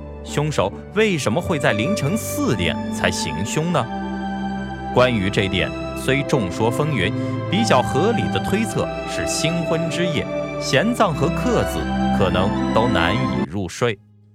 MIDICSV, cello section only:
0, 0, Header, 1, 2, 480
1, 0, Start_track
1, 0, Key_signature, 1, "major"
1, 0, Tempo, 896861
1, 620, Time_signature, 6, 3, 24, 8
1, 1588, Tempo, 818554
1, 3028, Tempo, 841515
1, 4468, Tempo, 775194
1, 7873, End_track
2, 0, Start_track
2, 0, Title_t, "Cello section"
2, 0, Program_c, 0, 48
2, 0, Note_on_c, 0, 50, 68
2, 535, Note_off_c, 0, 50, 0
2, 621, Note_on_c, 0, 50, 86
2, 1339, Note_off_c, 0, 50, 0
2, 1359, Note_on_c, 0, 57, 106
2, 2069, Note_on_c, 0, 55, 73
2, 2071, Note_off_c, 0, 57, 0
2, 2774, Note_off_c, 0, 55, 0
2, 2789, Note_on_c, 0, 52, 86
2, 3499, Note_on_c, 0, 48, 87
2, 3501, Note_off_c, 0, 52, 0
2, 4221, Note_off_c, 0, 48, 0
2, 4240, Note_on_c, 0, 55, 93
2, 4953, Note_off_c, 0, 55, 0
2, 4955, Note_on_c, 0, 52, 94
2, 5656, Note_off_c, 0, 52, 0
2, 5667, Note_on_c, 0, 50, 87
2, 6388, Note_on_c, 0, 52, 99
2, 6391, Note_off_c, 0, 50, 0
2, 6623, Note_off_c, 0, 52, 0
2, 6630, Note_on_c, 0, 54, 108
2, 6857, Note_on_c, 0, 55, 101
2, 6863, Note_off_c, 0, 54, 0
2, 7095, Note_off_c, 0, 55, 0
2, 7100, Note_on_c, 0, 57, 103
2, 7338, Note_off_c, 0, 57, 0
2, 7338, Note_on_c, 0, 59, 103
2, 7580, Note_off_c, 0, 59, 0
2, 7581, Note_on_c, 0, 60, 121
2, 7820, Note_off_c, 0, 60, 0
2, 7825, Note_on_c, 0, 57, 120
2, 7873, Note_off_c, 0, 57, 0
2, 7873, End_track
0, 0, End_of_file